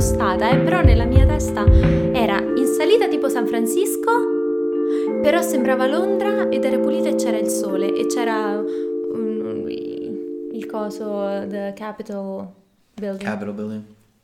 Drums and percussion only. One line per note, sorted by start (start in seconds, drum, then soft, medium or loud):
0.20 closed hi-hat medium
0.38 closed hi-hat medium
0.52 snare loud
0.52 snare medium
0.52 closed hi-hat medium
0.84 kick medium
0.84 closed hi-hat medium
1.16 kick medium
1.16 closed hi-hat loud
1.48 closed hi-hat medium
1.67 kick medium
1.81 snare loud
1.81 snare medium
1.81 closed hi-hat medium
2.14 closed hi-hat medium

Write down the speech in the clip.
stata, eh, però nella mia testa era in salita tipo San Francisco, però sembrava Londra ed era pulita e c'era il sole e c'era um, il, il coso, the Capitol Building. Capitol Building.